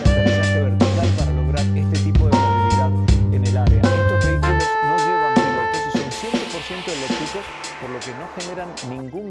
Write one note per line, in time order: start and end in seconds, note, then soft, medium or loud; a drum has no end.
0.05 1.16 G2 loud
0.05 0.58 D5 loud
0.05 kick medium
0.05 closed hi-hat medium
0.26 snare medium
0.43 closed hi-hat medium
0.80 snare loud
0.80 open hi-hat medium
0.80 tabla na medium
1.01 snare soft
1.01 tabla ge medium
1.18 1.53 D2 medium
1.18 closed hi-hat medium
1.57 2.68 G2 medium
1.57 closed hi-hat medium
1.95 closed hi-hat medium
2.15 kick medium
2.15 tabla ge medium
2.32 2.85 A#4 medium
2.32 snare loud
2.32 closed hi-hat medium
2.32 tabla na medium
2.70 3.05 G2 medium
2.70 closed hi-hat medium
3.08 4.19 G2 loud
3.08 kick loud
3.08 closed hi-hat medium
3.46 closed hi-hat medium
3.67 kick medium
3.84 4.37 C5 medium
3.84 snare loud
3.84 closed hi-hat medium
3.84 tabla na medium
4.05 tabla ge medium
4.21 4.57 D2 medium
4.21 closed hi-hat medium
4.43 4.50 C4 medium
4.43 4.50 F4 medium
4.43 5.99 A4 loud
4.43 closed hi-hat soft
4.60 closed hi-hat medium
4.98 closed hi-hat medium
5.36 snare loud
5.36 closed hi-hat medium
5.36 tabla na medium
5.74 closed hi-hat medium
5.95 snare soft
6.11 closed hi-hat medium
6.11 downlifter medium
6.34 snare soft
6.50 closed hi-hat medium
6.88 open hi-hat medium
7.10 snare soft
7.26 closed hi-hat medium
7.64 closed hi-hat medium
8.01 closed hi-hat soft
8.40 closed hi-hat medium
8.77 closed hi-hat medium